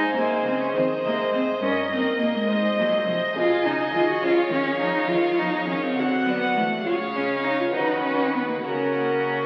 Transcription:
Already playing: harpsichord G#2, cello section G#2, cello D#4, viola section G#4, violin section C5 G#5
0.17 harpsichord C3 G#3 C4 D#4, cello section C3, cello A#3
0.46 harpsichord C#3, cello section C#3, cello C4
0.60 cello C#4
0.75 harpsichord D#3, cello section D#3, cello C4, violin section C5 D#5
1.04 harpsichord C3 G#3 C4 D#4, cello section C3, cello A#3
1.33 harpsichord G#2, cello section G#2, cello C4
1.62 cello section G2, harpsichord G2, cello C#4, viola section A#4, violin section D#5
1.91 cello section G#2, harpsichord G#2 A#3 D#4, cello C4
2.21 cello section A#2, harpsichord A#2, cello A#3
2.35 cello G#3
2.50 cello section G#2, harpsichord G#2, viola section C5, violin section D#5
2.79 cello section A#2, harpsichord A#2 C4 D#4 G#4, cello F#3
3.08 cello section C3, harpsichord C3, cello F3
3.37 cello section B2, harpsichord B2, cello F4, viola section G#4, violin section D#5 G#5
3.66 cello section C#3, harpsichord C#3 G#3 D#4 F#4, cello D#4
3.94 cello section D#3, harpsichord D#3, cello F4
4.09 cello F#4
4.23 cello section C#3, harpsichord C#3, cello F4, viola section G#4, violin section C#5 F5
4.52 cello section D#3, harpsichord D#3 G#3 C#4 F4, cello C#4
4.81 cello section F3, harpsichord F3, cello D#4
5.09 cello section D#3, harpsichord D#3, cello F4, viola section G#4
5.38 cello section F3, harpsichord F3 B3 F#4, cello D#4
5.68 cello section D#3, harpsichord D#3, cello C#4
5.82 cello C4
5.97 cello section D3, harpsichord D3, viola section F#4, violin section F#5
6.26 harpsichord F#3 C4 D4, cello section F#3, cello B3
6.56 harpsichord E3, cello section E3, cello A3
6.85 harpsichord C#3, cello section C#3, cello F4, viola section G#4, violin section C#5 F5
7.14 harpsichord G#3 C#4, cello C#4
7.44 cello D#4
7.60 cello F4
7.73 harpsichord D#3, cello section D#3, cello D#4, viola section F#4, violin section B4 F#5
8.02 harpsichord B3 F#4, cello C#4
8.33 cello B3
8.49 cello A#3
8.63 harpsichord C#3, cello section C#3, cello C#4, viola section F#4, violin section A#4 F#5
8.95 harpsichord A#3 C#4

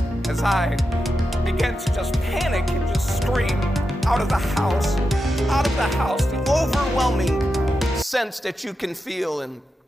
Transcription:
Already playing: analog synth bass A#1, analog synth pad A#3 C#4 F4 C#5 F5
0.11 synth arpeggio sound A#3
0.25 analog synth bass A#1, synth arpeggio sound F4, closed hi-hat, mid tom
0.38 analog synth bass A#1, synth arpeggio sound A#4
0.51 analog synth bass A#1, synth arpeggio sound F4, closed hi-hat
0.65 synth arpeggio sound C#4
0.79 analog synth bass D#1, synth arpeggio sound A#3, analog synth pad F#4 D#5, kick, closed hi-hat, mid tom
0.92 synth arpeggio sound A#3, mid tom
1.06 analog synth bass D#1, synth arpeggio sound A#3, closed hi-hat, mid tom
1.19 synth arpeggio sound A#3, mid tom
1.33 analog synth bass D#1, synth arpeggio sound F4, closed hi-hat, mid tom
1.46 synth arpeggio sound F#4
1.60 analog synth bass D#1, synth arpeggio sound F4, kick, closed hi-hat, mid tom
1.73 synth arpeggio sound D#4
1.87 analog synth bass D#1, synth arpeggio sound A#3, kick, closed hi-hat, mid tom
2.00 synth arpeggio sound A#3
2.14 analog synth bass D#1, synth arpeggio sound A#3, kick, closed hi-hat, mid tom
2.27 synth arpeggio sound A#3
2.41 analog synth bass D#1, synth arpeggio sound F4, closed hi-hat, mid tom
2.54 analog synth bass D#1, synth arpeggio sound F#4
2.68 analog synth bass D#1, synth arpeggio sound F4, closed hi-hat, mid tom
2.81 synth arpeggio sound D#4
2.95 analog synth bass G1, synth arpeggio sound G3, analog synth pad G3 B3 F4 D5, kick, closed hi-hat, mid tom
3.08 synth arpeggio sound G3, mid tom
3.22 analog synth bass G1, synth arpeggio sound G3, closed hi-hat, mid tom
3.35 synth arpeggio sound G3, mid tom
3.49 analog synth bass G1, synth arpeggio sound D4, closed hi-hat, mid tom
3.62 synth arpeggio sound F4, mid tom
3.76 analog synth bass G1, synth arpeggio sound D4, kick, closed hi-hat, mid tom
3.89 synth arpeggio sound B3, mid tom
4.03 analog synth bass G1, synth arpeggio sound G3, kick, closed hi-hat, mid tom
4.16 synth arpeggio sound G3, mid tom
4.30 analog synth bass G1, synth arpeggio sound G3, kick, closed hi-hat, mid tom
4.43 synth arpeggio sound G3, mid tom
4.57 analog synth bass G2, synth arpeggio sound D4, analog synth lead G#4, closed hi-hat, mid tom
4.70 analog synth bass D2, synth arpeggio sound F4, mid tom
4.84 analog synth bass G1, synth arpeggio sound D4, closed hi-hat, mid tom
4.97 synth arpeggio sound B3, mid tom
5.11 analog synth bass C2, analog synth pad G3 C4 D#4 C5 D#5, synth arpeggio sound C4, synth bell G4, analog synth lead G4, kick, closed hi-hat, crash
5.25 synth arpeggio sound C4, mid tom
5.38 analog synth bass C2, synth arpeggio sound C4, analog synth lead G#4, synth bell G#4, closed hi-hat
5.52 synth arpeggio sound C4, mid tom
5.65 analog synth bass C2, synth arpeggio sound G4, analog synth lead A#4, synth bell A#4, kick, snare, closed hi-hat
5.79 synth arpeggio sound C5
5.92 analog synth bass C2, synth arpeggio sound G4, closed hi-hat
6.06 synth arpeggio sound D#4
6.19 analog synth bass C2, synth arpeggio sound C4, synth bell C5, analog synth lead C5, kick, closed hi-hat
6.33 synth arpeggio sound C4
6.46 analog synth bass C2, synth arpeggio sound C4, closed hi-hat, mid tom
6.60 synth arpeggio sound C4
6.73 analog synth bass G1, analog synth lead F4, synth bell F4, synth arpeggio sound G4, kick, snare, closed hi-hat
6.87 analog synth bass G1, synth arpeggio sound C5
7.00 analog synth bass C2, synth arpeggio sound G4, open hi-hat
7.14 synth arpeggio sound D#4
7.27 analog synth bass C2, synth arpeggio sound C4, analog synth lead G4, synth bell G4, analog synth pad F5, kick, closed hi-hat
7.41 synth arpeggio sound C4, mid tom
7.54 analog synth bass C2, synth arpeggio sound C4, closed hi-hat
7.68 synth arpeggio sound C4, mid tom
7.81 analog synth bass C2, synth arpeggio sound G4, analog synth lead A#4, synth bell A#4, kick, snare, closed hi-hat
7.95 synth arpeggio sound C5

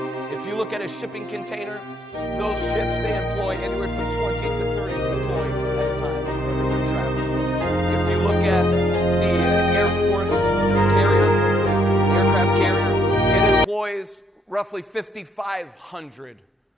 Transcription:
Already playing: cello section C3, violin section D#4 G4 C5, viola section G4
0.62 violin section D#4
1.13 violin section F4
1.65 violin section G4
2.12 double bass section A#1, cello section A#2, french horn section D#3 A#4, violin section D#4 A#4 G5, viola section G4, flute D#5
2.60 violin section D#4 A#4, viola section F4
3.07 viola section D#4, violin section D#4 A#4
3.52 double bass section A#1, cello section A#2, violin section D#4 A#4 F5, viola section F4, flute A#4
3.99 violin section D#4 A#4, viola section A#4
4.43 violin section D#4 A#4, viola section G#4
4.88 double bass section C2, cello section C3, violin section D#4 A#4 D#5, viola section G4, flute C5
5.12 flute G#4, violin section C5
5.35 violin section D#4 A#4 D5, flute A#4
5.79 violin section D#4 A#4
6.25 double bass section C2, cello section C3, violin section D#4 A#4 C5, viola section D#4, flute G4
6.71 violin section D#4 A#4
7.17 violin section D#4 A#4
7.38 flute C5, violin section D#5
7.60 double bass section F1, cello section F2, french horn section F3 G#4, violin section F4 G#4 F5, flute C5
8.06 violin section F4 G#4
8.29 flute D#5, violin section G5
8.51 violin section F4 G#4 D#5, flute C5
8.73 flute D5, violin section F5
8.93 double bass section F1, cello section F2, violin section F4 G#4 D#5, viola section F4, flute C5
9.39 violin section F4 G#4, viola section G5
9.85 violin section F4 G#4, viola section G#4
10.29 double bass section G1, cello section G2, french horn section D#3 F4, violin section D#4 F4 D5, flute A#4, viola section A#4
10.74 violin section D#4 F4 C5, flute G#4
11.20 violin section D#4 F4
11.65 double bass section G1, cello section G2, violin section D#4 F4 A#4, viola section G4, flute G4
12.14 violin section D#4 F4, viola section F4
12.62 violin section D#4 F4, viola section G4
13.10 double bass section A#1, cello section A#2, violin section D#4 A#4 G5, flute D#5

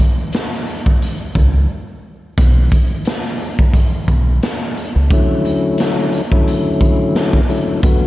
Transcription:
0.00 closed hi-hat
0.32 snare, closed hi-hat
0.53 closed hi-hat
0.67 closed hi-hat
0.86 kick
1.02 closed hi-hat
1.35 fingered electric bass C#2, kick, closed hi-hat
2.38 fingered electric bass B1, kick, closed hi-hat
2.72 kick, closed hi-hat
3.05 snare, closed hi-hat
3.26 closed hi-hat
3.39 open hi-hat
3.59 kick
3.74 kick, closed hi-hat
4.08 fingered electric bass B1, kick, closed hi-hat
4.43 snare, closed hi-hat
4.77 closed hi-hat
4.96 fingered electric bass C#2
5.10 tonewheel organ D3 F#3 A3 C#4 E4, kick, closed hi-hat
5.45 closed hi-hat
5.78 snare, closed hi-hat
5.98 closed hi-hat
6.12 closed hi-hat
6.31 tonewheel organ D3 F#3 A3 C#4 E4, kick
6.47 closed hi-hat
6.81 kick, closed hi-hat
7.15 snare, closed hi-hat
7.33 kick
7.48 tonewheel organ D3 F#3 A3 C#4 E4, closed hi-hat
7.83 tonewheel organ D3 F#3 A3 B3 F#4, kick, closed hi-hat

